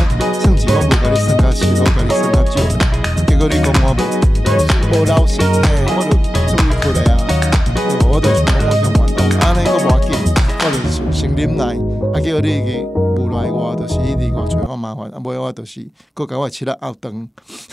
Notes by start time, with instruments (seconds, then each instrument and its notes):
Already playing: reed electric piano F#3 A#3 C#4 D#4 F5, string machine D#5
0.10 fingered electric bass A#1, closed hi-hat, high conga, shaker
0.20 reed electric piano F#3 B3 D#4 G#4, clean electric guitar F#4 G#4 B4, open hi-hat
0.34 shaker
0.44 fingered electric bass G#1, kick, closed hi-hat, shaker
0.57 closed hi-hat, shaker
0.67 fingered electric bass G#2, clean electric guitar F#4 G#4 B4, analog polysynth C#5, open hi-hat, high conga, low conga, shaker
0.81 fingered electric bass D#2, shaker
0.92 analog polysynth D#5, kick, clap, closed hi-hat, shaker
1.04 fingered electric bass G#2, clean electric guitar F#4 G#4 B4, closed hi-hat, shaker
1.16 open hi-hat
1.27 muted clean electric guitar stroke, high conga, shaker
1.38 reed electric piano F#3 A#3 C#4 D#4 G#4, kick, closed hi-hat, shaker
1.52 closed hi-hat, shaker
1.61 fingered electric bass F#2, clean electric guitar F#4 A#4 D#5, open hi-hat
1.76 shaker
1.86 kick, clap, closed hi-hat, shaker
1.99 fingered electric bass F#1, closed hi-hat, high conga, shaker
2.09 reed electric piano F#3 B3 E4 G#4, clean electric guitar E4 G#4 D#5 A#5, analog polysynth C#5, open hi-hat
2.23 shaker
2.33 clean electric guitar G#5, kick, closed hi-hat, shaker
2.46 muted fingered electric bass stroke, closed hi-hat, shaker
2.56 fingered electric bass E1, clean electric guitar E4 G#4 C#5 E5, open hi-hat, high conga, low conga, shaker
2.69 fingered electric bass B1, closed hi-hat, shaker
2.80 fingered electric bass B1, clean electric guitar D#5, muted clean electric guitar stroke, kick, clap, closed hi-hat, shaker
2.92 clean electric guitar E4 G#4 D#5, closed hi-hat, shaker
3.04 fingered electric bass E1, clean electric guitar D#5, finger snap, open hi-hat
3.16 fingered electric bass E2, muted clean electric guitar stroke, high conga, shaker
3.28 fingered electric bass D#2, reed electric piano F#3 A#3 C#4 D#4 F5, string machine D#5, kick, closed hi-hat, shaker
3.41 closed hi-hat, shaker
3.51 fingered electric bass D#2, clean electric guitar D#4 F#4 C#5, open hi-hat
3.64 finger snap, shaker
3.75 kick, clap, closed hi-hat, shaker
3.87 fingered electric bass A#1, closed hi-hat, high conga, shaker
3.98 reed electric piano F#3 B3 D#4 G#4, clean electric guitar F#4 G#4 B4, open hi-hat
4.12 shaker
4.22 fingered electric bass G#1, kick, closed hi-hat, shaker
4.35 closed hi-hat, shaker
4.45 fingered electric bass G#2, clean electric guitar F#4 G#4 B4, analog polysynth C#5, open hi-hat, high conga, low conga, shaker
4.59 fingered electric bass D#2, shaker
4.70 kick, clap, closed hi-hat, shaker
4.81 fingered electric bass G#2, clean electric guitar F#4 G#4 B4, closed hi-hat, shaker
4.93 open hi-hat, shaker
5.05 muted clean electric guitar stroke, high conga, shaker
5.17 reed electric piano F#3 A#3 C#4 D#4 G#4, kick, closed hi-hat, shaker
5.30 closed hi-hat, shaker
5.39 fingered electric bass F#2, clean electric guitar F#4 A#4 D#5, analog polysynth A#4, open hi-hat, shaker
5.54 shaker
5.64 kick, clap, closed hi-hat, shaker
5.77 fingered electric bass F#1, closed hi-hat, high conga, shaker
5.87 reed electric piano F#3 B3 E4 G#4 D#5, clean electric guitar E4 G#4 D#5, open hi-hat, shaker
6.01 shaker
6.11 kick, closed hi-hat, shaker
6.24 muted fingered electric bass stroke, closed hi-hat, shaker
6.34 fingered electric bass E1, clean electric guitar E4 G#4 C#5, open hi-hat, high conga, low conga, shaker
6.48 fingered electric bass B1, shaker
6.59 kick, clap, closed hi-hat, shaker
6.70 clean electric guitar E4 G#4 A#4, closed hi-hat, shaker
6.82 fingered electric bass E1, finger snap, open hi-hat, shaker
6.94 fingered electric bass E2, muted clean electric guitar stroke, high conga, shaker
7.05 fingered electric bass D#2, reed electric piano F#3 A#3 C#4 D#4 F5, kick, closed hi-hat, shaker
7.19 closed hi-hat, shaker
7.29 fingered electric bass D#2, clean electric guitar D#4 F#4 C#5, open hi-hat, shaker
7.42 finger snap, shaker
7.53 kick, clap, closed hi-hat, shaker
7.66 fingered electric bass A#1, closed hi-hat, high conga, shaker
7.76 reed electric piano F#3 B3 D#4 G#4, clean electric guitar F#4 G#4 B4, open hi-hat, shaker
7.90 shaker
8.00 fingered electric bass G#1, kick, closed hi-hat, shaker
8.13 closed hi-hat, shaker
8.23 fingered electric bass G#2, clean electric guitar F#4 G#4 B4, analog polysynth C#5, open hi-hat, high conga, low conga, shaker
8.37 fingered electric bass D#2, shaker
8.48 analog polysynth D#5, kick, clap, closed hi-hat, shaker
8.59 fingered electric bass G#2, clean electric guitar F#4 G#4 A#4, closed hi-hat, shaker
8.71 open hi-hat, shaker
8.83 muted clean electric guitar stroke, high conga, shaker
8.94 reed electric piano F#3 A#3 C#4 D#4 G#4, kick, closed hi-hat, shaker
9.08 closed hi-hat, shaker
9.18 fingered electric bass F#2, clean electric guitar F#4 A#4 D#5, open hi-hat, shaker
9.31 finger snap, closed hi-hat, shaker
9.42 kick, clap, closed hi-hat, shaker
9.55 fingered electric bass F#1, closed hi-hat, high conga, shaker
9.65 reed electric piano F#3 B3 E4 G#4 D#5, clean electric guitar E4 G#4 D#5, analog polysynth C#5, open hi-hat, shaker
9.79 closed hi-hat, shaker
9.89 kick, closed hi-hat, shaker
10.02 closed hi-hat, shaker
10.12 clean electric guitar E4 G#4 D#5, open hi-hat, high conga, low conga, shaker
10.26 fingered electric bass E2, shaker
10.37 fingered electric bass B1, kick, clap, closed hi-hat, shaker
10.48 clean electric guitar E4 G#4 D#5, closed hi-hat, shaker
10.60 clap, open hi-hat, shaker
10.72 muted clean electric guitar stroke, closed hi-hat, high conga, shaker
10.83 fingered electric bass D#2, reed electric piano A#3 D#4 F#4 C#5 F5, string machine D#5, impact
11.07 fingered electric bass D#2, clean electric guitar D#4 F#4 C#5
11.43 fingered electric bass A#1, clean electric guitar D#4 F#4 C#5
11.54 reed electric piano G#3 B3 D#4 F#4 A#5, clean electric guitar F#4 G#4 B4
11.79 fingered electric bass G#1
12.01 fingered electric bass G#2, clean electric guitar F#4 G#4 B4, analog polysynth C#5
12.15 fingered electric bass D#2
12.38 fingered electric bass G#2
12.48 clean electric guitar F#4 G#4 B4
12.72 reed electric piano G#3 C#4 D#4 F#4 A#4
12.95 fingered electric bass F#2, clean electric guitar D#4 F#4 A#4, analog polysynth A#4
13.32 fingered electric bass F#1, clean electric guitar D#4 F#4 A#4
13.43 reed electric piano E3 G#3 F#4 B4 D#5, clean electric guitar D#4 E4 G#4
13.80 muted fingered electric bass stroke
13.90 fingered electric bass E1, clean electric guitar D#4 E4 G#4
14.04 fingered electric bass B1
14.15 fingered electric bass B1
14.37 fingered electric bass E1, clean electric guitar D#4 E4 G#4
14.51 fingered electric bass E2
14.61 fingered electric bass D#2, reed electric piano A#3 D#4 F#4 C#5 F5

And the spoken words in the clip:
啊，算钱我无甲你算较实，我甲你算较少咧。结果你讲我无无老实，嘿，我就做委屈了啊！对无？我就想讲，我去互冤枉，安尼个无要紧，我就先忍耐。啊，叫你去无奈我，就是一直我找我麻烦，啊，尾我就是搁甲我饲了后顿，